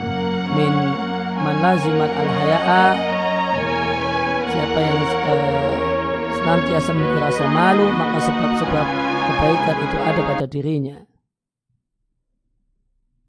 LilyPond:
<<
  \new Staff \with { instrumentName = "Violin section" } { \time 4/4 \key fis \major \tempo 4 = 69 fis''4. gis''8 fis''4. ais''8 | gis''4 fis''4 cis''4 r4 | dis''4. fis''8 gis''4. eis''8 | }
  \new Staff \with { instrumentName = "Violin section" } { \time 4/4 \key fis \major r2 ais'8 dis''4. | cis''8 b'8 ais'2 cis''4 | b'8 gis'8 fis'4 eis'4 gis'4 | }
  \new Staff \with { instrumentName = "Viola section" } { \time 4/4 \key fis \major <ais ais'>8 <cis' cis''>8 <ais ais'>8 <cis' cis''>8 <ais ais'>8 <cis' cis''>8 <ais ais'>8 <cis' cis''>8 | <ais ais'>8 <cis' cis''>8 <ais ais'>8 <cis' cis''>8 <ais ais'>8 <cis' cis''>8 <ais ais'>8 <cis' cis''>8 | <fis' b'>8 <dis' dis''>8 <fis' b'>8 <dis' dis''>8 <cis' b'>8 <dis' cis''>8 <cis' b'>8 <dis' cis''>8 | }
  \new Staff \with { instrumentName = "Cello section" } { \clef bass \time 4/4 \key fis \major fis,4 fis,4 fis,4 fis,4 | e,4 e,4 e,4 e,4 | dis,4 dis,4 cis,4 cis,4 | }
  \new Staff \with { instrumentName = "Double bass section" } { \clef bass \time 4/4 \key fis \major fis,,4 r2. | e,,4 r2. | dis,4 r4 cis,4 r4 | }
>>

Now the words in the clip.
min man lazimal al haya'a siapa yang uh, senantiasa memiliki rasa malu maka sebab-sebab kebaikan itu ada pada dirinya.